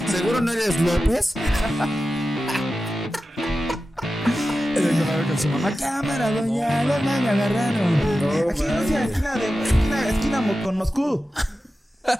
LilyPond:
\new Staff \with { instrumentName = "Distorted electric guitar" } { \clef bass \time 4/4 \key a \minor \tempo 4 = 90 <a, e a>8 r8 <e b e'>8 r8 <a, e a>8 <d a d'>4 <c g c'>8 | <a, e a>8 r8 <e b e'>8 r8 <a, e a>8 <d a d'>4 <c g c'>8 | <g, d g>8 r8 <d a d'>8 r8 <g, d g>8 <c g c'>4 <a, e a>8 | <g, d g>8 r8 <d a d'>8 r8 <a, e a>2 | }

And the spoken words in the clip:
¿Seguro no eres López? Yo con con su mamá. Cámara, doña. No, nada más me agarraron. No, Aquí en Rusia, esquina de. Esquina, esquina con Moscú.